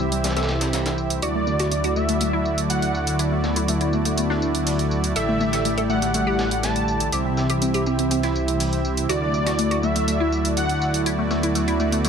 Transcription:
Already playing: C2 C3 E3 G3 C4 E4 G4 E5
0.00 tambourine
0.12 G3, closed hi-hat
0.24 G3, snare, closed hi-hat, tambourine
0.30 snare, tambourine
0.37 A4, snare, closed hi-hat, tambourine
0.43 snare, tambourine
0.49 snare, tambourine
0.61 snare, closed hi-hat, tambourine
0.73 snare, closed hi-hat, tambourine
0.86 snare, closed hi-hat, tambourine
0.98 tambourine
1.10 closed hi-hat
1.22 D2 D3 F#3 A3 E4 F#4 D5, closed hi-hat, tambourine
1.35 A3
1.47 A3, tambourine
1.59 F#4, snare, closed hi-hat
1.71 A3, closed hi-hat, tambourine
1.84 F#4, closed hi-hat
1.96 A3 E5, tambourine
2.09 A3, closed hi-hat
2.21 A3, closed hi-hat, tambourine
2.33 E4
2.45 tambourine
2.58 closed hi-hat
2.70 F#5, closed hi-hat, tambourine
2.82 closed hi-hat
2.95 tambourine
3.07 closed hi-hat
3.19 B3 E4, closed hi-hat, tambourine
3.32 A3
3.44 A3, snare, tambourine
3.56 E4, closed hi-hat
3.68 A3, closed hi-hat, tambourine
3.81 E4, closed hi-hat
3.93 A3, tambourine
4.05 A3, closed hi-hat
4.17 A3, closed hi-hat, tambourine
4.30 D4, snare
4.42 tambourine
4.55 closed hi-hat
4.67 closed hi-hat, open hi-hat
4.79 closed hi-hat
4.91 tambourine
5.04 closed hi-hat
5.16 A1 G3 A3 E4 G4 A4 D5 E5, closed hi-hat, tambourine
5.28 A3
5.40 A3, tambourine
5.53 A4, snare, closed hi-hat
5.65 A3, closed hi-hat, tambourine
5.78 A4, closed hi-hat
5.90 A3 F#5, tambourine
6.02 A3, closed hi-hat
6.14 A3, closed hi-hat, tambourine
6.27 G4
6.39 snare, tambourine
6.51 closed hi-hat
6.63 A5, snare, closed hi-hat, tambourine
6.76 closed hi-hat
6.88 tambourine
7.00 closed hi-hat
7.12 C2 C3 E3 C4 E4 G4 E5, closed hi-hat, tambourine
7.25 C4
7.37 C4, snare, tambourine
7.50 G4, closed hi-hat
7.62 C4, closed hi-hat, tambourine
7.74 G4, closed hi-hat
7.86 C4, tambourine
7.99 C4, closed hi-hat
8.11 C4, closed hi-hat, tambourine
8.23 E4, snare, closed hi-hat
8.36 tambourine
8.48 closed hi-hat
8.60 closed hi-hat, open hi-hat
8.73 closed hi-hat
8.85 tambourine
8.97 closed hi-hat
9.09 D2 D3 F#3 A3 E4 F#4 D5, closed hi-hat, tambourine
9.22 A3
9.34 A3, tambourine
9.46 F#4, snare, closed hi-hat
9.59 A3, closed hi-hat, tambourine
9.71 F#4, closed hi-hat
9.83 A3 E5, tambourine
9.96 A3, closed hi-hat
10.08 A3, closed hi-hat, tambourine
10.20 E4
10.32 tambourine
10.45 closed hi-hat
10.57 F#5, closed hi-hat, tambourine
10.69 closed hi-hat
10.82 tambourine
10.94 closed hi-hat
11.06 B3 E4, closed hi-hat, tambourine
11.19 A3
11.31 A3, snare, tambourine
11.43 E4, closed hi-hat
11.55 A3, closed hi-hat, tambourine
11.68 E4, closed hi-hat
11.80 A3, tambourine
11.92 A3, closed hi-hat
12.04 A3, closed hi-hat, tambourine

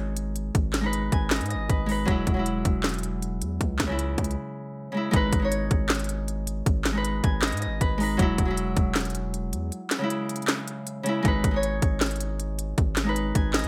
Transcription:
Already playing: G#1 G#3 D#4 C#5
0.17 closed hi-hat
0.36 closed hi-hat
0.55 G#1, kick, closed hi-hat
0.73 snare, clap, closed hi-hat
0.81 G#3 D#4
0.86 B4
0.93 closed hi-hat
1.12 G#1 G#5, kick, closed hi-hat
1.31 D#5, snare, clap, closed hi-hat
1.36 closed hi-hat
1.41 G#2, closed hi-hat
1.46 closed hi-hat
1.50 D#5, closed hi-hat
1.55 G#1
1.69 G#1 B4, kick, closed hi-hat
1.86 G#3 D#4, open hi-hat
1.91 B4
2.05 E1 F#3 G#3, kick, closed hi-hat
2.10 E4
2.27 E1, kick, closed hi-hat
2.34 F#3 G#3
2.39 E4
2.46 closed hi-hat
2.65 E1, kick, closed hi-hat
2.84 snare, clap, closed hi-hat
2.89 closed hi-hat
2.94 closed hi-hat
2.99 closed hi-hat
3.03 closed hi-hat
3.22 closed hi-hat
3.42 E2, closed hi-hat
3.61 C#2, kick, closed hi-hat
3.79 C#2, kick, snare, clap, closed hi-hat
3.87 C#3 G#3
3.92 E4
3.99 closed hi-hat
4.18 C#2, kick, closed hi-hat
4.24 closed hi-hat
4.31 closed hi-hat
4.92 C#3 G#3
4.97 E4
5.11 G#1 G#3 D#4, kick, closed hi-hat
5.16 B4
5.33 G#1, kick, closed hi-hat
5.39 G#3 D#4
5.44 C#5
5.52 closed hi-hat
5.71 G#1, kick, closed hi-hat
5.89 snare, clap, closed hi-hat
5.95 closed hi-hat
5.99 closed hi-hat
6.04 closed hi-hat
6.09 closed hi-hat
6.28 closed hi-hat
6.47 closed hi-hat
6.66 G#1, kick, closed hi-hat
6.85 snare, clap, closed hi-hat
6.92 G#3 D#4
6.97 B4
7.05 closed hi-hat
7.24 G#1 G#5, kick, closed hi-hat
7.42 D#5, snare, clap, closed hi-hat
7.48 closed hi-hat
7.52 G#2, closed hi-hat
7.57 closed hi-hat
7.62 D#5, closed hi-hat
7.67 G#1
7.81 G#1 B4, kick, closed hi-hat
7.98 G#3 D#4, open hi-hat
8.03 B4
8.17 E1 F#3 G#3, kick, closed hi-hat
8.22 E4
8.38 E1, kick, closed hi-hat
8.45 F#3 G#3
8.51 E4
8.57 closed hi-hat
8.77 E1, kick, closed hi-hat
8.95 snare, clap, closed hi-hat
9.00 closed hi-hat
9.05 closed hi-hat
9.10 closed hi-hat
9.15 closed hi-hat
9.34 closed hi-hat
9.53 E2, closed hi-hat
9.72 closed hi-hat
9.91 snare, clap, closed hi-hat
9.98 C#3 G#3
10.03 E4
10.10 closed hi-hat
10.29 closed hi-hat
10.36 closed hi-hat
10.42 closed hi-hat
10.48 snare, clap, closed hi-hat
10.68 closed hi-hat
10.87 closed hi-hat
11.03 C#3 G#3, closed hi-hat
11.08 E4
11.23 G#1 G#3 D#4, kick, closed hi-hat
11.28 B4
11.44 G#1, kick, closed hi-hat
11.51 G#3 D#4
11.56 C#5
11.63 closed hi-hat
11.82 G#1, kick, closed hi-hat
12.01 snare, clap, closed hi-hat
12.06 closed hi-hat
12.11 closed hi-hat
12.16 closed hi-hat
12.20 closed hi-hat
12.40 closed hi-hat
12.59 closed hi-hat
12.78 G#1, kick, closed hi-hat
12.96 snare, clap, closed hi-hat
13.04 G#3 D#4
13.09 B4
13.16 closed hi-hat
13.35 G#1 G#5, kick, closed hi-hat
13.54 D#5, snare, clap, closed hi-hat
13.59 closed hi-hat
13.64 G#2, closed hi-hat

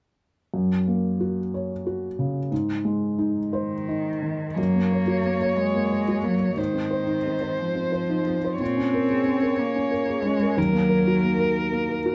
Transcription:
0.54 F#2
0.87 A#3
1.20 F#4
1.54 C#5
1.87 F#4
2.19 C#3
2.52 G#2
2.85 G#3
3.19 D#4
3.52 D#3 C5
3.88 D#4
4.22 D#3
4.57 F#2 A#3 C#5
4.75 A#3
4.92 C#5
5.08 F#4
5.25 A#3
5.42 C#5
5.56 G#3
5.75 A#3
5.91 C#5
6.08 F#4
6.23 F#3 A#3
6.39 C#5
6.57 G#2 D#3 C5
6.74 C4
6.91 C5
7.07 D#4
7.26 C4
7.41 C5
7.59 F3
7.75 C4
7.92 C5
8.10 D#4
8.27 C4
8.44 C5
8.60 A#2 C4 C#5
8.77 C#4
8.94 A#4
9.10 G#4
9.26 C#4
9.42 A#4
9.59 A#3
9.76 C#4
9.91 A#4
10.08 G#4
10.22 G#3 C#4
10.42 A#4
10.56 D#2 F#3 A#4
10.73 A#3
10.89 A#4
11.07 F#4
11.23 A#3
11.39 A#4
11.72 A#3
11.89 A#4
12.06 F#4

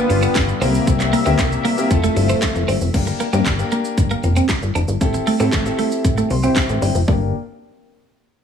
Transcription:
Already playing: D3 G3 B3 D4 F4 G4 B4
0.10 G1, muted clean electric guitar stroke, open hi-hat, shaker
0.22 B3, shaker
0.35 G1, kick, snare, clap, closed hi-hat, shaker
0.49 shaker
0.61 C2 C3 A#3 C4 E4 G4 A#4 E5, open hi-hat, shaker
0.74 shaker
0.87 C2, kick, closed hi-hat, shaker
1.00 muted clean electric guitar stroke, clap, shaker
1.13 A#3, open hi-hat, shaker
1.26 D2 A#3 C4 E4 G4 A#4, shaker
1.38 C2, kick, snare, clap, closed hi-hat, shaker
1.52 shaker
1.65 A#3, open hi-hat, shaker
1.77 A#3 C4 E4 G4 A#4, shaker
1.90 F1 F3 A3 C4 E4 F4 A4, kick, closed hi-hat, shaker
2.04 A3, shaker
2.16 G1, muted clean electric guitar stroke, open hi-hat, shaker
2.29 C4, shaker
2.42 kick, snare, clap, closed hi-hat, shaker
2.55 F1, shaker
2.68 G1 C4, open hi-hat, shaker
2.81 F1, shaker
2.94 G1 A#3 D4 G4 A#4, kick, closed hi-hat, crash, shaker
3.07 muted clean electric guitar stroke, shaker
3.20 A#3, closed hi-hat, shaker
3.32 G2 A#3 C4 D4 G4 A#4, shaker
3.45 G1, kick, snare, clap, closed hi-hat, shaker
3.58 A#3 D4 G4 A#4, shaker
3.72 A#3, closed hi-hat, shaker
3.85 shaker
3.98 G1, kick, closed hi-hat, shaker
4.11 A#3, shaker
4.23 F1, muted clean electric guitar stroke, closed hi-hat, shaker
4.36 C4, shaker
4.49 kick, snare, clap, closed hi-hat, shaker
4.62 G1, shaker
4.75 F1 D4, closed hi-hat, shaker
4.88 G1, shaker
5.01 A1 C4 E4 G4 A4, kick, closed hi-hat, shaker
5.14 muted clean electric guitar stroke, shaker
5.27 A3, open hi-hat, shaker
5.40 A2 C4 E4 G4 A4, shaker
5.52 A1, kick, snare, clap, closed hi-hat, shaker
5.65 C4 E4 G4 A4, shaker
5.79 A3, open hi-hat, shaker
5.92 shaker
6.04 A1, kick, closed hi-hat, shaker
6.18 A3, shaker
6.30 C2 C6, muted clean electric guitar stroke, open hi-hat, shaker
6.43 C4 E4 G4 C5, shaker
6.55 kick, snare, clap, closed hi-hat, shaker
6.69 A1, shaker
6.82 G1 D4, open hi-hat, shaker
6.95 F1, shaker
7.08 G1 A#3 D4 G4 A#4, kick

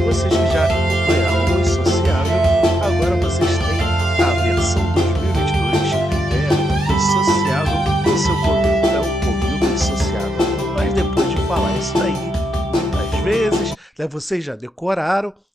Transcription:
Already playing: F3 A3 C4 C5
0.11 F1 A3 C4 G4, kick, closed hi-hat
0.30 F1 F3 A3 C4 G4 A4 E5, snare, closed hi-hat
0.50 F1 A3 C4 G4, kick, open hi-hat
0.69 F1 F3 A3 C4 G4 A4 F5, kick, closed hi-hat
0.90 G4, closed hi-hat
1.08 F1 A4, snare, closed hi-hat
1.27 F1 A3 C4 E4 G4, closed hi-hat
1.46 F1 F3 A3 C4 F4 G4, kick, closed hi-hat
1.66 F1 A3 C4 G4, kick, closed hi-hat
1.85 F1 F3 A3 C4 G4 A4, snare, closed hi-hat
2.05 F1 A3 D4 F4 A4, kick, crash
2.24 F3 A3 D4 F4 A4 E5, closed hi-hat
2.44 G4, kick, snare, closed hi-hat
2.63 F1 A4, snare, closed hi-hat
2.82 F1 A3 D4 F4 D5, closed hi-hat
3.01 F1 F3 A3 D4 F4 C5, kick, closed hi-hat
3.21 F1 A3 D4 F4 G4, kick, closed hi-hat
3.40 F1 F3 A3 D4 F4 A4 D5, snare, closed hi-hat
3.59 F1 A3 D4 F4 G4, kick, open hi-hat
3.79 F1 F3 A3 D4 F4 A4 F5, kick, closed hi-hat
3.99 G4, closed hi-hat
4.18 F1 F4, snare, closed hi-hat
4.37 F1 A3 D4 F4, closed hi-hat
4.57 F1 F3 A3 D4 F4 G4, kick, closed hi-hat
4.76 F1 A3 D4 F4 A4, kick, closed hi-hat
4.96 F1 F3 A3 D4 F4 G4, snare, closed hi-hat
5.15 F1 D4 F4 A4, kick, open hi-hat
5.19 A3
5.34 G1 G2 D3 G3 B3 D4 G4 A4 G5, kick, closed hi-hat
5.54 G4, kick, closed hi-hat
5.73 G1 A4, snare, closed hi-hat
5.92 G1 G3 B3 D4 F4 G4 E5, closed hi-hat
6.11 G1 G3 B3 D4 D5, kick, closed hi-hat
6.15 G4
6.31 G1 G3 B3 D4 G4, kick, closed hi-hat
6.49 G1 G3 B3 D4 A4 G5, snare, closed hi-hat
6.54 G4
6.69 G1 G3 B3 D4 G4, kick, open hi-hat
6.87 G1 G2 D3 G3 B3 D4 A4 B5, kick, closed hi-hat
6.91 G4
7.09 G4, closed hi-hat
7.27 G1 A4, snare, closed hi-hat
7.45 G1 B3 D4 E4 G4 A5, closed hi-hat
7.49 G3
7.65 G1 G3 B3 D4 F4 G4 G5, kick, closed hi-hat
7.84 G1 G3 B3 D4 G4, kick, closed hi-hat
8.03 G1 G3 B3 D4 G4 A4 B5, snare, closed hi-hat
8.24 G1 G3 B3 D4 G4 A4, kick, open hi-hat
8.43 C2 C3 E3 G3 D4 G4 A4 E5, kick, closed hi-hat
8.64 G4, kick, snare, closed hi-hat
8.83 C2 A4, snare, closed hi-hat
9.02 C2 G3 D4 G4 D5, closed hi-hat
9.22 C2 E3 G3 D4 G4, kick, closed hi-hat
9.41 C2 G3 D4 G4, kick, closed hi-hat
9.60 C2 E3 G3 D4 G4 A4, snare, closed hi-hat
9.79 C2 G3 D4 G4 C5, kick, open hi-hat
10.00 C2 C3 E3 G3 D4 G4 A4, kick, closed hi-hat
10.20 G4, closed hi-hat
10.38 C2 A4, snare, closed hi-hat
10.58 C2 G3 D4 E4 G4, closed hi-hat
10.78 C2 E3 G3 D4 F4 G4, kick, closed hi-hat
10.97 C2 G3 D4 G4, kick, closed hi-hat
11.17 C2 E3 G3 D4 G4 A4, snare, closed hi-hat
11.36 C2 G3 D4 G4 A4, kick, open hi-hat
11.56 C2 C3 E3 G3 D4 E4 A4, kick, crash
11.75 C2 G3 D4 E4 G4, closed hi-hat
11.95 C2 E3 G3 D4 A4, snare, closed hi-hat
11.99 E4
12.14 C2 G3 D4 E4 G4, closed hi-hat
12.34 C2, kick, closed hi-hat
12.53 C2 G4, kick, closed hi-hat
12.72 C2 E3 G3 D4 E4 A4, snare, closed hi-hat
12.92 C2 G3 D4 E4 G4, kick, open hi-hat
13.11 C2 C3 E3 G3 D4 E4 A4, kick, closed hi-hat
13.30 C2 G3 D4 E4 G4, snare, closed hi-hat
13.51 C2 E3 G3 D4 E4 A4, snare, closed hi-hat
13.70 C2 D4 E4, closed hi-hat

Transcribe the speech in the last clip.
Vocês que já acompanhavam o Insociável, agora vocês têm a versão 2022. É o Insociável no seu Covil, é o Covil do Insociável. Mas depois de falar isso daí, muitas vezes, né, vocês já decoraram,